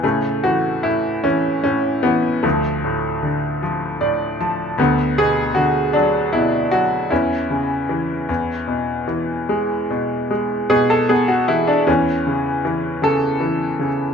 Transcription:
<<
  \new Staff \with { instrumentName = "Grand piano" } { \time 6/8 \key a \major \tempo 4. = 51 a8 fis'8 e'8 cis'8 cis'8 b8 | a2~ a8 r8 | b8 gis'8 fis'8 d'8 e'8 fis'8 | e'2~ e'8 r8 |
r4. gis'16 a'16 gis'16 fis'16 e'16 d'16 | cis'4. a'4 r8 | }
  \new Staff \with { instrumentName = "Grand piano" } { \clef bass \time 6/8 \key a \major << { a,8 e8 a,8 e8 a,8 e8 | d,8 a,8 d8 f8 <a, d''>8 <f a''>8 | d,8 b,8 d8 fis8 b,8 fis8 | e,8 cis8 e8 e,8 b,8 e8 |
gis8 b,8 gis8 b,8 b8 e8 | e,8 cis8 e8 cis8 e8 cis8 | } \\ { cis4. r4. | f2~ f8 r8 | d4. r4. | cis'2~ cis'8 r8 |
r2. | e4. r4. | } >> }
>>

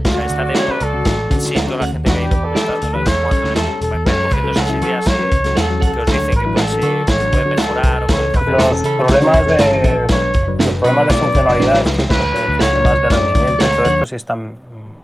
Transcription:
<<
  \new Staff \with { instrumentName = "Clean electric guitar" } { \time 4/4 \key d \major \tempo 4 = 119 r4 <a' cis'' fis''>8 r4. <a' cis'' fis''>8 <a' cis'' fis''>8 | r4 <g' d'' e''>8 r4. <g' cis'' e''>8 r8 | r4 <a' cis'' fis''>8 r4. <a' cis'' fis''>8 <a' cis'' fis''>8 | r4 <a' d'' fis''>8 r4. <a' d'' fis''>8 r8 |
r4 <a' cis'' e''>8 r4. <a' cis'' e''>8 <a' cis'' e''>8 | r4 <d' fis' b'>8 r4. <d' fis' b'>8 r8 | r4 <a' cis'' fis''>8 r4. <a' cis'' fis''>8 <a' cis'' fis''>8 | }
  \new Staff \with { instrumentName = "Trumpet" } { \time 4/4 \key d \major fis'4 cis''16 b'16 a'4. r4 | fis'16 g'8 a'4 b'16 cis''4 a'8 a'8 | cis''8 b'8 a'4 cis''4 a'8 a'8 | cis''8 b'8 a'4 cis''4 a'8 a'8 |
cis''8 b'8 a'4 cis''4 a'8 a'8 | cis''4 r8 b'8 d''4. r8 | b'4 cis''4 d''4 cis''4 | }
  \new Staff \with { instrumentName = "Saxophone section" } { \time 4/4 \key d \major <fis' a' d''>2.~ <fis' a' d''>8 r8 | <g' b' d''>4. r8 <cis' e' a'>4. r8 | <cis' fis' a'>16 r4 r16 <cis' fis' a'>8. r4. r16 | <d' fis' a'>16 r4 r16 <d' fis' a'>8. r4. r16 |
<cis' e' a'>16 r4 r16 <cis' e' a'>8. r4. r16 | <d' fis' b'>16 r4 r16 <d' fis' b'>8. r4. r16 | r1 | }
  \new Staff \with { instrumentName = "Reed electric piano" } { \time 4/4 \key d \major <d cis' fis'>8 r8 <d cis' fis'>8 r16 <d cis' fis'>8 r16 <d cis' fis'>8 r16 <d cis' fis'>8 r16 | <e d' g'>8 r8 <e d' a'>8 r16 <e d' g'>16 r8 <g cis' a'>8 r16 <g cis' a'>8 r16 | <fis cis' a'>8 r16 <fis cis' a'>16 r16 <fis cis' e'>8 r8 <fis cis' b'>16 r16 <fis cis' a'>16 r16 <fis cis' fis'>8 r16 | <fis d' a'>8 r16 <fis d' e'>16 r16 <fis d' a'>8 r8 <fis d' fis'>16 r16 <fis d' a'>16 r16 <fis d' b'>8 r16 |
<e cis' a'>8 r16 <e cis' a'>16 r16 <e cis' a'>8 r8 <e cis' fis'>16 r16 <e cis' a'>16 r16 <e cis' a'>8 r16 | <fis d' b'>8 r16 <fis d' b'>16 r16 <fis d' b'>8 r8 <fis d' b'>16 r16 <fis d' b'>16 r16 <fis d' b'>8 r16 | <fis d' cis''>16 r16 <fis d' cis''>8 r16 <fis d' cis''>8 r16 <fis d' cis''>16 r16 <fis d' cis''>8 r8 <fis d' cis''>16 r16 | }
  \new Staff \with { instrumentName = "Picked electric bass" } { \clef bass \time 4/4 \key d \major d,8 d,8 r8 cis,8 a,,8 d8 d,16 r16 d,16 ees,16 | e,8 e,8 r8 d,8 e,8 r16 d,16 e,16 r16 e,,16 e,16 | fis,8 cis,8 cis,8 fis8 fis8 cis,8 e,8 cis,8 | d,8 a,,8 a,,8 d8 a,,8 d8 d,8 c,8 |
cis,8 e,,8 e,,8 cis8 cis8 e,,8 g,,8 bes,,8 | b,,8 fis,,8 fis,,8 b,8 b,8 fis,,8 a,,8 cis,8 | d,8 r16 d,16 cis,8 cis,8 fis,8 d,8 d,8 ees,8 | }
  \new DrumStaff \with { instrumentName = "Drums" } \drummode { \time 4/4 <hh bd sn>8 hh8 <hh sn>8 hh8 <hh bd sn>8 <hh bd>16 sn16 <hh sn>8 hh8 | <hh bd sn>8 <hh bd>8 <hh sn>8 hh8 <hh bd sn>8 <hh bd>16 sn16 <hh sn>8 hh8 | <cymc bd sn>8 <hh bd>8 <hh sn>8 hh8 <hh bd sn>8 <hh bd>16 <hh sn>16 <hh sn>8 <hh bd>8 | <hh bd sn>8 <hh bd>8 <hh sn>8 hh8 <hh bd sn>16 hh16 <hh bd>8 <hh sn>8 <hh bd>8 |
<hh bd sn>8 <hh bd>8 <hh sn>8 hh8 <hh bd sn>16 hh16 <hh bd>16 sn16 <hh sn>8 <hh bd>8 | <hh bd sn>8 <hh bd>8 <hh sn>8 hh8 <hh bd sn>8 <hh bd>16 sn16 sn16 sn16 sn16 sn16 | <cymc bd sn>8 hh8 <hh sn>8 <hh bd>8 <hh bd sn>8 <hh bd>16 hh16 <hh sn>16 hh16 hh8 | }
>>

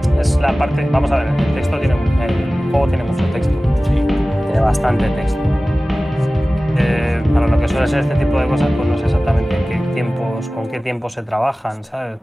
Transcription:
<<
  \new Staff \with { instrumentName = "Analog polysynth" } { \time 4/4 \key d \phrygian \tempo 4 = 133 <d' f' a' d''>1 | <c' f' a' c''>1 | <d' g' bes' d''>1 | <ees' g' c'' ees''>1 |
<d' f' a' d''>1 | <c' f' a' c''>1 | }
  \new Staff \with { instrumentName = "String section" } { \clef bass \time 4/4 \key d \phrygian << { f'1~ | f'1 | g'1~ | g'1 |
f'1~ | f'1 | } \\ { <d a c'>1 | <c f>1 | <d g bes>1 | <ees g c'>1 |
<d a c'>1 | <c f>1 | } >> }
  \new Staff \with { instrumentName = "Analog synth bass" } { \clef bass \time 4/4 \key d \phrygian d,16 r16 d,16 r16 d,16 r16 d16 r8 d,16 r16 d16 d,16 r16 f,16 r16 | f,16 r16 f,16 r16 f,16 r16 f16 r8 f,16 r16 f16 f,16 r16 g,16 r16 | g,,16 r16 g,,16 r16 g,,16 r16 g,16 r8 g,,16 r16 g,16 g,,16 r16 a,,16 r16 | c,16 r16 c,16 r16 c,16 r16 c16 r8 c,16 r16 c16 c,16 r16 d,16 r16 |
d,16 r16 d,16 r16 d,16 r16 d16 r8 d,16 r16 d16 d,16 r16 f,16 r16 | f,16 r16 f,16 r16 f,16 r16 f16 r2 r16 | }
  \new DrumStaff \with { instrumentName = "Drums" } \drummode { \time 4/4 <hh bd>8 <hh bd>16 hh16 <hh sn>8 hh16 hh16 <hh bd>8 hh16 hh16 <hh sn>8 hho16 hh16 | <hh bd>8 <hh bd>16 hh16 <hh sn>8 hh16 hh16 <hh bd>8 hh16 hh16 <hh sn>8 <hho bd>16 hh16 | <hh bd>8 <hh bd>16 hh16 <hh sn>8 hh16 hh16 <hh bd>8 hh16 hh16 <hh sn>8 hho16 hh16 | <hh bd>8 <hh bd>16 hh16 <hh sn>8 hh16 hh16 <hh bd>8 hh16 hh16 <hh sn>8 hho16 hh16 |
<hh bd>8 <hh bd>16 hh16 <hh sn>8 hh16 hh16 <hh bd>8 hh16 hh16 <hh sn>8 hho16 hh16 | <hh bd>8 <hh bd>16 hh16 <hh sn>8 hh16 hh16 r4 r4 | }
>>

